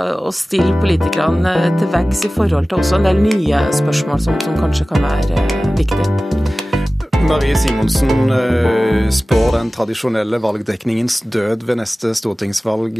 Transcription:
0.58 E2 G3 D4 E4 B4
1.00 G3 D4 E4 B4
1.13 finger snap
1.28 E2
1.55 E3 G3 D4 E4 B4
1.95 B1
2.22 finger snap
2.37 E2
2.77 D2 A3 D4 F4 C5
3.31 finger snap
3.46 D2
3.58 A3 D4 F4 C5
3.73 D3
4.13 A1
4.28 A3 D4 F4 G4
4.40 finger snap
4.55 D2
4.95 G1 G3 D4 F4 B4, kick, closed hi-hat
5.10 closed hi-hat
5.22 muted clean electric guitar stroke, closed hi-hat
5.37 G3 D4 F4 G4 B4, kick, closed hi-hat
5.49 G3 D4 F4 B4, finger snap, closed hi-hat
5.64 G1, muted clean electric guitar stroke, closed hi-hat
5.77 muted clean electric guitar stroke, kick, closed hi-hat
5.91 G2 G3 D4 F4 B4, closed hi-hat
6.04 muted clean electric guitar stroke, closed hi-hat
6.19 muted clean electric guitar stroke, closed hi-hat
6.31 D2, closed hi-hat
6.46 muted clean electric guitar stroke, closed hi-hat
6.59 finger snap, muted clean electric guitar stroke, closed hi-hat
6.73 G1 G3 D4 F4 B4, closed hi-hat
6.86 muted clean electric guitar stroke, closed hi-hat
7.00 muted clean electric guitar stroke, closed hi-hat
7.13 A1 G3 C4 E4 A4, kick, closed hi-hat
7.28 closed hi-hat
7.41 muted clean electric guitar stroke, closed hi-hat
7.55 G3 C4 E4 A4, kick, closed hi-hat
7.68 G3 C4 E4 A4, finger snap, closed hi-hat
7.82 A1, muted clean electric guitar stroke, closed hi-hat
7.95 G3 C4 E4 C5, muted clean electric guitar stroke, kick, closed hi-hat
8.09 A2 G3 C4 E4 A4, closed hi-hat
8.50 E2
8.64 G3 C4 E4 A4
8.91 C2
9.31 D2 F3 A3 C4 D4 F4 A4, kick, crash

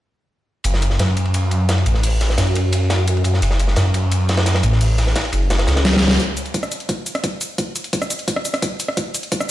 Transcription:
0.64 F#1, closed hi-hat, ride
0.74 snare
0.82 closed hi-hat, ride
0.90 snare
0.99 F#2, snare, closed hi-hat, ride
1.17 closed hi-hat, ride
1.25 ride
1.34 closed hi-hat, ride
1.51 closed hi-hat, ride
1.69 snare, closed hi-hat, ride
1.78 ride
1.86 A1, closed hi-hat, ride
1.94 snare
2.03 closed hi-hat, open hi-hat
2.21 snare, closed hi-hat, ride
2.29 snare
2.38 F#2, snare, closed hi-hat, ride
2.47 ride
2.55 closed hi-hat, ride
2.72 closed hi-hat, ride
2.90 snare, closed hi-hat, ride
3.07 closed hi-hat, ride
3.17 ride
3.24 F#2, closed hi-hat, ride
3.34 snare
3.42 F#1, closed hi-hat, ride
3.51 snare
3.60 closed hi-hat, ride
3.68 snare
3.76 F#2, snare, closed hi-hat, ride
3.94 closed hi-hat, ride
4.12 closed hi-hat, ride
4.29 snare, closed hi-hat, ride
4.37 snare, ride
4.46 snare, closed hi-hat, ride
4.55 snare, ride
4.63 A1, closed hi-hat, ride
4.73 snare
4.81 closed hi-hat, open hi-hat
4.98 snare, closed hi-hat, ride
5.07 snare
5.16 snare, closed hi-hat, ride
5.25 ride
5.32 F#1, closed hi-hat, ride
5.50 snare, closed hi-hat, ride
5.59 snare, ride
5.67 C#2, snare, closed hi-hat, ride
5.76 snare, ride
5.85 snare, closed hi-hat, ride
5.93 snare, ride
5.97 snare
6.02 snare, closed hi-hat, ride
6.08 snare
6.11 snare
6.20 kick, closed hi-hat
6.37 closed hi-hat, shaker
6.46 closed hi-hat
6.54 kick, closed hi-hat
6.63 cross-stick, shaker
6.72 closed hi-hat, shaker
6.80 closed hi-hat
6.89 kick, closed hi-hat
7.06 closed hi-hat, shaker
7.15 cross-stick, closed hi-hat
7.24 kick, closed hi-hat
7.41 closed hi-hat, shaker
7.58 kick, closed hi-hat
7.76 closed hi-hat, shaker
7.84 closed hi-hat
7.93 kick, closed hi-hat
8.02 cross-stick, shaker
8.10 closed hi-hat, shaker
8.19 closed hi-hat
8.28 kick, closed hi-hat
8.36 cross-stick
8.45 closed hi-hat, shaker
8.54 cross-stick, closed hi-hat
8.62 kick, closed hi-hat
8.80 closed hi-hat, shaker
8.88 cross-stick
8.97 kick, closed hi-hat
9.14 closed hi-hat, shaker
9.23 closed hi-hat
9.32 kick, closed hi-hat
9.40 cross-stick, shaker

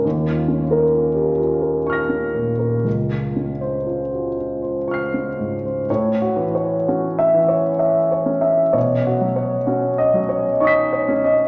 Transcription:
0.05 D#2
0.29 F4
0.48 C#4
0.71 A#4
0.93 F4
1.15 G4
1.39 F4
1.61 A#4
1.86 F4 C#6 F6
1.93 A#6
2.09 C#4
2.34 A#2
2.59 A#4
2.84 C#2
3.10 F4
3.36 C#4
3.61 C5
3.86 F4
4.12 F#4
4.38 F4
4.62 C5
4.88 F4 C#6 F6
4.94 C7
5.14 C#4
5.39 G#2
5.65 C5
5.90 A2 C#5
6.22 F#4
6.36 E3
6.55 C#5
6.88 C#4 F#4
7.19 E5
7.34 E3
7.48 C#5
7.79 E5
8.12 C#5
8.26 C#4
8.41 E5
8.73 B2 C#5
9.07 F#4
9.21 F#3
9.36 C#5
9.67 C#4 F#4
9.98 D#5
10.14 F#3
10.29 C#5
10.60 D#4 D#5 C#6
10.65 D#6 B6
10.93 C#5
11.08 C#4
11.24 D#5

